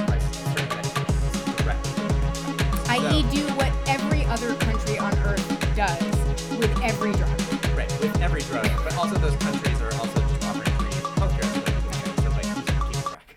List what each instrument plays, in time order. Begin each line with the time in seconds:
Already playing: string section E3 C#4 G#4 D#5
0.08 acid bass C#3, kick, closed hi-hat, shekere
0.20 acid bass C#3, closed hi-hat, shekere
0.33 open hi-hat, shekere
0.46 acid bass C#3, closed hi-hat, shekere
0.58 acid bass C#3, clap, closed hi-hat, shekere
0.71 clap, closed hi-hat, high woodblock, shekere
0.83 acid bass C#3, open hi-hat, shekere
0.96 acid bass C#3, clap, closed hi-hat, high woodblock, shekere
1.09 acid bass C#3, string section C#5, kick, closed hi-hat, crash, ride, shekere
1.21 acid bass C#3, closed hi-hat
1.34 snare, open hi-hat, ride, shekere
1.47 acid bass C#4, snare, closed hi-hat, shekere
1.59 acid bass C#3, kick, clap, closed hi-hat, ride, shekere
1.72 closed hi-hat
1.84 acid bass C#3, open hi-hat, ride, shekere
1.97 acid bass G#3, snare, closed hi-hat, shekere
2.09 acid bass C#3, kick, closed hi-hat, ride, shekere
2.22 acid bass C#3, closed hi-hat
2.35 open hi-hat, ride, shekere
2.47 acid bass C#4, closed hi-hat, shekere
2.59 acid bass C#3, kick, clap, closed hi-hat, ride, shekere
2.73 snare, closed hi-hat, high woodblock
2.85 acid bass C#3, open hi-hat, ride, shekere
2.97 acid bass G#3, closed hi-hat, high woodblock, shekere
3.10 acid bass C#3, kick, closed hi-hat, ride, shekere
3.23 acid bass C#3, closed hi-hat
3.35 snare, open hi-hat, ride, shekere
3.48 acid bass C#4, snare, clap, closed hi-hat, shekere
3.60 acid bass C#3, kick, clap, closed hi-hat, ride, shekere
3.73 closed hi-hat
3.86 acid bass C#3, open hi-hat, ride, shekere
3.98 acid bass G#3, snare, closed hi-hat, shekere
4.11 acid bass C#3, kick, closed hi-hat, ride, shekere
4.24 acid bass C#3, closed hi-hat
4.36 open hi-hat, ride, shekere
4.49 acid bass C#4, closed hi-hat, shekere
4.61 acid bass C#3, kick, clap, closed hi-hat, ride, shekere
4.74 closed hi-hat, high woodblock
4.86 acid bass C#3, open hi-hat, ride, shekere
4.99 acid bass G#3, closed hi-hat, high woodblock, shekere
5.12 acid bass C#3, string section B4, kick, closed hi-hat, ride, shekere
5.25 acid bass C#3, closed hi-hat
5.37 snare, open hi-hat, ride, shekere
5.50 acid bass C#4, snare, closed hi-hat, shekere
5.62 acid bass C#3, kick, clap, closed hi-hat, ride, shekere
5.75 closed hi-hat
5.88 acid bass C#3, open hi-hat, ride, shekere
6.00 acid bass G#3, snare, closed hi-hat, shekere
6.12 acid bass C#3, kick, closed hi-hat, ride, shekere
6.25 acid bass C#3, closed hi-hat
6.37 open hi-hat, ride, shekere
6.51 acid bass C#4, closed hi-hat, shekere
6.63 acid bass C#3, kick, clap, closed hi-hat, ride, shekere
6.76 snare, closed hi-hat, high woodblock
6.88 acid bass C#3, open hi-hat, ride, shekere
7.01 acid bass G#3, closed hi-hat, high woodblock, shekere
7.13 acid bass C#3, kick, closed hi-hat, ride, shekere
7.26 acid bass C#3, closed hi-hat, shekere
7.39 snare, open hi-hat, ride, shekere
7.51 acid bass C#4, snare, clap, closed hi-hat, shekere
7.64 acid bass C#3, kick, clap, closed hi-hat, ride, shekere
7.77 closed hi-hat
7.89 acid bass C#3, open hi-hat, ride, shekere
8.01 acid bass G#3, snare, closed hi-hat, shekere
8.14 acid bass C#3, kick, closed hi-hat, ride, shekere
8.27 acid bass C#3, closed hi-hat
8.40 open hi-hat, ride, shekere
8.53 acid bass C#4, closed hi-hat, shekere
8.65 acid bass C#3, kick, clap, closed hi-hat, ride, shekere
8.78 closed hi-hat, high woodblock, shekere
8.90 acid bass C#3, open hi-hat, ride, shekere
9.03 acid bass G#3, closed hi-hat, high woodblock, shekere
9.15 acid bass C#3, string section C#5, kick, closed hi-hat, ride, shekere
9.28 acid bass C#3, closed hi-hat
9.41 acid bass G#3, snare, open hi-hat, ride, shekere
9.53 acid bass C#4, snare, closed hi-hat, shekere
9.65 acid bass C#3, kick, clap, closed hi-hat, ride, shekere
9.79 closed hi-hat
9.91 acid bass C#3, open hi-hat, ride, shekere
10.04 snare, closed hi-hat, shekere
10.16 acid bass C#3, kick, closed hi-hat, ride, shekere
10.29 acid bass C#3, closed hi-hat
10.41 acid bass G#3, open hi-hat, ride, shekere
10.54 acid bass C#4, closed hi-hat, shekere
10.66 acid bass C#3, kick, clap, closed hi-hat, ride, shekere
10.79 snare, closed hi-hat, high woodblock
10.91 acid bass C#3, open hi-hat, ride, shekere
11.04 closed hi-hat, high woodblock, shekere
11.17 acid bass C#3, kick, closed hi-hat, ride, shekere
11.30 acid bass C#3, closed hi-hat
11.42 acid bass G#3, snare, open hi-hat, ride, shekere
11.54 acid bass C#4, snare, clap, closed hi-hat, shekere
11.67 acid bass C#3, kick, clap, closed hi-hat, ride, shekere
11.80 closed hi-hat
11.93 acid bass C#3, open hi-hat, ride, shekere
12.05 snare, closed hi-hat, shekere
12.17 acid bass C#3, kick, closed hi-hat, ride, shekere
12.31 acid bass C#3, closed hi-hat
12.43 acid bass G#3, open hi-hat, ride, shekere
12.56 acid bass C#4, closed hi-hat, shekere
12.68 acid bass C#3, kick, clap, closed hi-hat, ride, shekere
12.81 closed hi-hat, high woodblock
12.93 acid bass C#3, open hi-hat, ride, shekere
13.06 closed hi-hat, high woodblock, shekere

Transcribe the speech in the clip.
prices of certain medications directly with their manufacturers. i.e., So- do what every other country on earth does with every drug. Right, with every drug, but also those countries are also just offering free healthcare to their people That's anyway. right. So like, who's keeping track?